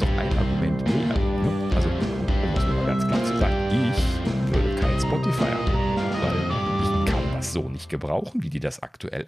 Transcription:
Already playing: G3 E4 C5
0.02 G2 G3 D4 G4, kick
0.30 C2 C3 G3 C4, kick, open hi-hat
0.58 C2 C3 G3
0.86 A#2 A#3 F4 A#4, snare, open hi-hat
1.14 G2 G3 D4 G4 D5, kick
1.44 open hi-hat
1.71 F2 F3 G#3 C4 F4 C#5, kick
1.90 G3 E4 C5
1.98 C2 C3 G3, snare, open hi-hat
2.28 G2 G3 D4 G4, kick
2.56 C2 C3 G3 C4 E5, kick, open hi-hat
2.72 C5
2.83 C2 C3 G3 E5
2.99 E5
3.11 A#2 A#3 F4 A#4 C5, snare, open hi-hat
3.28 E5
3.40 G2 G3 D4 G4 D5 G5, kick
3.70 open hi-hat
3.97 F2 F3 G3 C4 E4 F4 C5, kick
4.24 C2 C3 G3, snare, open hi-hat
4.54 G2 G3 D4 G4, kick
4.81 C2 C3 G3 C4 D#5, kick, open hi-hat
5.03 A#5
5.09 C2 C3 G3
5.23 D#5
5.37 A#2 A#3 F4 A#4 D#5, snare, open hi-hat
5.59 D#5
5.66 G2 G3 D4 G4 D5, kick
5.76 A#5
5.97 F5, snare
6.11 D#5, snare
6.22 F2 F3 C4 F4, high tom
6.32 D#5
6.39 high tom
6.50 G2 G3 D4 G4 D5, mid tom
6.66 mid tom
6.79 floor tom
6.94 floor tom
7.06 C2 C3 G3 C4 E4 F4 A4 C5, kick, snare, ride bell

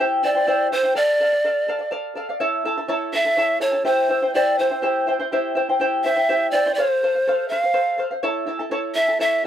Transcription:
0.00 E4 G4 C5 E5 G5
0.23 E4 C5 D5 E5 G5
0.35 E4 C5 G5
0.47 E4 G4 C5 E5 G5
0.72 E4 C5 E5 G5
0.83 E4 C5 G5
0.95 A4 D5 F5
1.20 A4 D5 F5
1.33 D5 F5
1.44 A4 D5 F5
1.68 A4 D5 F5
1.79 D5 F5
1.91 A4 D5 F5
2.15 A4 D5 F5
2.29 D5 F5
2.40 E4 A4 C#5 E5 A5
2.65 E4 A4 E5 A5
2.78 E4 A4 A5
2.88 E4 A4 C#5 E5 A5
3.13 E4 A4 E5 A5
3.25 E4 A4 A5
3.37 E4 A4 C#5 E5 A5
3.60 E4 A4 C#5 E5 A5
3.72 E4 A4 A5
3.85 E4 G4 C5 E5 G5
4.09 E4 C5 E5 G5
4.22 E4 C5 G5
4.34 E4 G4 C5 D5 E5 G5
4.59 E4 C5 E5 G5
4.70 E4 C5 G5
4.82 E4 G4 C5 E5 G5
5.07 E4 C5 E5 G5
5.20 E4 C5 G5
5.32 E4 G4 C5 E5 G5
5.55 E4 C5 E5 G5
5.69 E4 C5 G5
5.80 E4 G4 C5 E5 G5
6.04 E4 C5 E5 G5
6.16 E4 C5 G5
6.29 E4 G4 C5 E5 G5
6.51 E4 C5 D5 E5 G5
6.66 E4 C5 G5
6.74 A4 C5
6.80 F5
7.03 A4 C5 F5
7.15 C5 F5
7.27 A4 C5 F5
7.49 A4 C5 F5
7.64 C5 F5
7.74 A4 C5 F5
7.98 A4 C5 F5
8.11 C5 F5
8.23 E4 A4 C#5 E5 A5
8.47 E4 A4 E5 A5
8.59 E4 A4 A5
8.71 E4 A4 C#5 E5 A5
8.95 E4 A4 E5 A5
9.08 E4 A4 A5
9.19 E4 A4 C#5 E5 A5

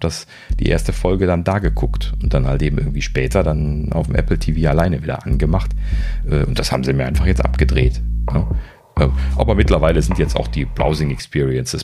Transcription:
0.50 E1
1.64 G1
2.25 G1
2.33 E1
3.24 B1
4.16 E1
5.30 G1
5.91 G1
5.99 E1
7.14 B1
7.59 B1
7.82 kick
8.28 finger snap
8.51 kick
8.97 C2, finger snap
9.58 C2
9.65 A1, kick
10.11 finger snap
10.26 kick
10.57 E1
10.80 finger snap, kick

